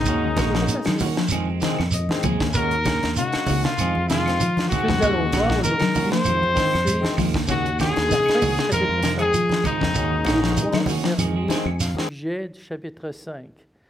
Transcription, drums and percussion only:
0.05 kick, closed hi-hat, shekere
0.36 kick, snare, closed hi-hat, high conga, low conga, claves, shekere
0.55 snare
0.68 closed hi-hat, shekere
0.85 snare, closed hi-hat, claves
0.98 open hi-hat, high conga, low conga, shekere
1.17 snare
1.28 closed hi-hat, claves, shekere
1.60 snare, closed hi-hat, high conga, shekere
1.79 snare, claves
1.91 closed hi-hat, shekere
2.09 snare, high conga
2.23 kick, closed hi-hat, high conga, low conga, claves, shekere
2.40 kick, snare
2.53 kick, closed hi-hat, shekere
2.71 closed hi-hat
2.85 kick, snare, closed hi-hat, high conga, low conga, claves, shekere
3.03 snare, closed hi-hat
3.16 closed hi-hat, shekere
3.32 snare, closed hi-hat, claves
3.47 open hi-hat, high conga, low conga, shekere
3.64 snare, closed hi-hat
3.78 closed hi-hat, claves, shekere
3.95 high conga
4.09 snare, closed hi-hat, high conga, shekere
4.26 snare, closed hi-hat, claves
4.40 closed hi-hat, shekere
4.57 snare, closed hi-hat, high conga
4.71 kick, closed hi-hat, low conga, claves, shekere
4.88 kick, snare
5.02 kick, closed hi-hat, shekere
5.32 kick, snare, closed hi-hat, high conga, low conga, claves, shekere
5.50 kick, snare
5.64 closed hi-hat, high conga, low conga, shekere
5.79 snare, closed hi-hat, claves
5.95 open hi-hat, high conga, low conga, shekere
6.12 snare
6.25 closed hi-hat, claves, shekere
6.43 high conga
6.56 kick, snare, closed hi-hat, high conga, shekere
6.73 snare, claves
6.87 closed hi-hat, shekere
7.04 snare, high conga
7.17 kick, snare, open hi-hat, low conga, claves, shekere
7.34 kick, snare
7.47 kick, snare, closed hi-hat, shekere
7.66 closed hi-hat
7.79 kick, snare, closed hi-hat, high conga, low conga, claves, shekere
7.96 snare, closed hi-hat
8.11 snare, closed hi-hat, high conga, low conga, shekere
8.26 snare, closed hi-hat, claves
8.42 open hi-hat, high conga, low conga, shekere
8.58 snare, closed hi-hat
8.72 closed hi-hat, claves, shekere
9.03 snare, closed hi-hat, high conga, shekere
9.19 closed hi-hat, claves
9.34 closed hi-hat, shekere
9.49 snare, closed hi-hat, high conga
9.64 kick, closed hi-hat, high conga, low conga, claves, shekere
9.81 kick, snare
9.95 kick, closed hi-hat, shekere
10.25 kick, snare, closed hi-hat, high conga, claves, shekere
10.44 snare
10.57 closed hi-hat, high conga, low conga, shekere
10.72 snare, closed hi-hat, claves
10.86 open hi-hat, high conga, low conga, shekere
11.04 snare
11.19 closed hi-hat, claves, shekere
11.48 snare, closed hi-hat, high conga, shekere
11.66 claves
11.80 snare, closed hi-hat, shekere
11.95 snare, high conga

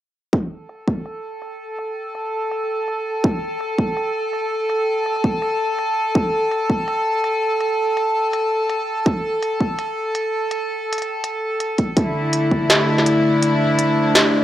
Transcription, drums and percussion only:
0.33 kick
0.69 closed hi-hat
0.88 kick
1.06 closed hi-hat
1.42 closed hi-hat
1.79 closed hi-hat
2.15 closed hi-hat
2.51 closed hi-hat
2.88 closed hi-hat
3.24 kick, closed hi-hat
3.61 closed hi-hat
3.79 kick
3.97 closed hi-hat
4.33 closed hi-hat
4.70 closed hi-hat
5.06 closed hi-hat
5.16 closed hi-hat
5.24 kick, closed hi-hat
5.42 closed hi-hat
5.79 closed hi-hat
6.15 kick, closed hi-hat
6.51 closed hi-hat
6.70 kick
6.88 closed hi-hat
7.24 closed hi-hat
7.61 closed hi-hat
7.97 closed hi-hat
8.33 closed hi-hat
8.70 closed hi-hat
9.06 kick, closed hi-hat
9.43 closed hi-hat
9.61 kick
9.79 closed hi-hat
10.15 closed hi-hat
10.51 closed hi-hat
10.93 closed hi-hat
10.98 closed hi-hat
11.02 closed hi-hat
11.24 closed hi-hat
11.60 closed hi-hat
11.78 kick, closed hi-hat
11.97 kick, closed hi-hat
12.33 closed hi-hat
12.51 kick
12.70 snare, closed hi-hat
12.98 snare
13.06 closed hi-hat
13.43 closed hi-hat
13.79 closed hi-hat
14.15 snare, closed hi-hat

